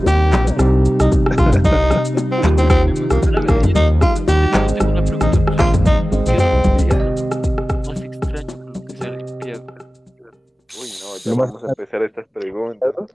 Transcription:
Already playing: C3 G3 C4 D#4 G4
0.06 D#2 G4, high bongo, shaker
0.32 A#1, clap, high bongo, low conga, shaker
0.47 high bongo, low bongo, shaker
0.57 C2 C3 C4 D#4, cross-stick, low conga, shaker
0.62 G4
0.85 shaker
1.00 C2 D#4, cross-stick, shaker
1.12 kick, high bongo, shaker
1.26 cross-stick
1.38 A#1 F4, kick, cross-stick, low bongo, shaker
1.53 mid tom, low bongo, shaker
1.64 C2 D#4, kick, low conga, shaker
1.91 cross-stick, low bongo, shaker
2.05 shaker
2.17 high bongo, shaker
2.31 C4
2.41 D#2 D#3 F3 D#4 F4, clap, high bongo, low conga, shaker
2.46 G4
2.58 C4, high bongo, low bongo, shaker
2.70 C4, kick, cross-stick, low conga, shaker
2.96 shaker
3.10 C2 A#3, cross-stick, shaker
3.23 kick, high bongo, shaker
3.37 cross-stick
3.48 A#1 A#3, kick, cross-stick, low bongo, shaker
3.63 mid tom, low bongo, shaker
3.75 D#2 D#4, low conga, shaker
4.01 F4, kick, cross-stick, low bongo, shaker
4.16 shaker
4.28 D#2 G4, high bongo, shaker
4.52 G#1 D#3 G#3 C4 G#4 C5, clap, high bongo, low conga, shaker
4.57 D#5
4.68 high bongo, low bongo, shaker
4.80 G#1, cross-stick, low conga, shaker
5.07 shaker
5.21 A#1 D#4, cross-stick, shaker
5.32 kick, mid tom, high bongo, shaker
5.48 cross-stick
5.59 A#1 F4, kick, cross-stick, clap, low bongo, shaker
5.74 mid tom, low bongo, shaker
5.86 D#4, kick, high tom, low conga, shaker
6.00 high tom
6.11 G#1 G#3 G#4 C5 D#5, low bongo, shaker
6.26 A#1 C4, mid tom, shaker
6.38 C4, mid tom, high bongo, shaker
6.53 C2
6.64 G1, floor tom, high bongo, low conga, shaker
6.79 floor tom, high bongo, low bongo, shaker
6.88 C3 C4 G4, kick, cross-stick, low conga, shaker
6.93 D5
7.00 D#5
7.17 shaker
7.31 cross-stick, shaker
7.44 kick, high bongo, shaker
7.58 cross-stick
7.69 kick, cross-stick, shaker
7.84 shaker
7.96 low conga, shaker
8.22 kick, cross-stick, low bongo, shaker
8.36 shaker
8.48 high bongo, shaker
8.74 high bongo, low conga, shaker
8.89 high bongo, low bongo, shaker
8.99 C3 C4 G4, cross-stick, low conga, shaker
9.04 D#5
9.27 shaker
9.42 cross-stick, shaker
9.54 high bongo, shaker
9.68 cross-stick
9.80 cross-stick, shaker
9.95 shaker
10.07 low conga, shaker
10.32 C3 C4 G4 A#4, cross-stick, low bongo, shaker
10.47 shaker
10.59 high bongo, shaker
10.85 high bongo, low conga, shaker
11.00 high bongo, low bongo, shaker

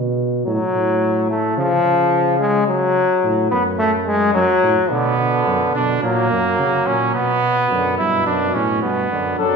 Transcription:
Already playing: B2
0.47 A2 F#3
0.74 A2
1.30 A3
1.57 C#3 F3
1.85 C#3
2.39 G#3
2.67 F#3
3.24 A2
3.51 F#2 B3
3.79 A3
4.07 G#3
4.35 F#2 F#3
4.63 A2
4.90 B2 D3 B3
5.19 D3
5.47 F#2
5.75 B2 D4
6.03 A#2 F#3 A#3
6.30 F#2 F#3
6.59 C#3
6.87 A#2 C#4
7.14 B2 B3
7.71 F#2 D3
7.98 G2 B2 E4
8.26 F#2 D4
8.54 A2 C#4
8.82 G2 B2 B3
9.11 F#2 D3
9.38 F#2 F#3 D4 A4

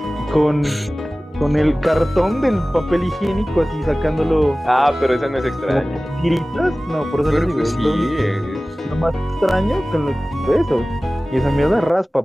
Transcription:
Already playing: G#2 D#3 B3 G#4 B5
0.03 G#1 D#4 G#4 B4 D#5
0.16 D#4
0.27 D#4 G#4 B4 D#5
0.39 B1
0.63 G#2 D#4 G#4 B4 D#5
0.87 D#2 C#4
0.98 D#4 G#4 B4 D#5
1.11 F#2 F#5 D#6
1.34 E1 B3 B4 G#5
1.57 F#1 C#3 A#3 C#4 F#4 A#4 C#5
1.81 D#4 E6
1.93 F#1 C#4 F#4 A#4 C#5
2.05 D#4
2.17 C#4 F#4 A#4 C#5
2.29 G#1 D#6
2.52 F#1 C#4 F#4 A#4 D#5
2.75 E1 C#4
2.88 C#4 F#4 A#4 C#5 C#6
3.00 F#1
3.11 C#4 F#4 A#4 C#5
3.23 E1 A#3 B5
3.34 F#1
3.47 E1 E3 B3 E4 G#4 B4 A#5
3.70 G#4
3.82 E1 B3 E4 G#4 B4 G#5
3.94 B3 E4 G#4
4.07 B3 E4 G#4 B4
4.17 G#1 B3 E4 G#4 F#5
4.42 E2 B3 E4 G#4 B4 G#5
4.65 B1 F#4
4.77 B3 E4 G#4 B4
4.88 D#2 B3 E4 G#4 E6
5.00 B3 E4 G#4 B4
5.12 A#1 E4
5.34 B1 B2 D#3 B3 D#4 F#4 B4 D#6
5.58 D#4
5.70 B1 B3 D#4 F#4 B4
5.83 D#4
5.95 B3 D#4 F#4 B4
6.06 C#2 B5
6.30 B1 B3 D#4 F#4 A#4
6.54 F#1 C#4
6.66 B3 D#4 F#4 B4
6.76 A#1 C#6
6.89 B3 D#4 F#4 B4
7.01 E1 B3
7.14 F#1
7.23 G#1 G#2 G#3 B3 D#4 G#4 B4 D#6
7.47 D#4 D#6
7.60 G#1 B3 D#4 G#4 B4
7.73 D#4
7.83 B3 D#4 G#4 B4
7.96 B1
8.19 G#2 B3 D#4 G#4 B4
8.42 D#2 C#4
8.55 B3 D#4 G#4 B4
8.66 F#2
8.78 B3 D#4 G#4 B4
8.90 E1 B3
9.08 A#5
9.13 F#1 C#3 A#3 C#4 F#4 A#4 B5
9.37 D#4
9.49 F#1 A#3 C#4 F#4 A#4
9.60 D#4
9.73 A#3 C#4 F#4 A#4
9.83 G#1
10.07 F#1 A#3 C#4 F#4 A#4 A#5
10.31 E1 C#4 C#6
10.43 A#3 C#4 F#4 A#4
10.54 F#1 B5
10.67 A#3 C#4 F#4 A#4
10.78 E1 A#3 A#5
10.90 F#1
11.02 E1 E3 B3 E4 G#4 B4 G#5
11.19 A5
11.25 D#4 A#5
11.37 E1 B3 E4 G#4 B4
11.49 B3 D#4 E4 G#4
11.61 B3 E4 G#4 B4
11.72 B1 B3 E4 G#4 B5

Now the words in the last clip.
Con, con el cartón del papel higiénico, así sacándolo Ah, pero esa no es como extraña. por tiritas. No, por eso Pero digo, pues es sí, lo, único- es- lo más extraño con lo eso. Y esa mierda raspa,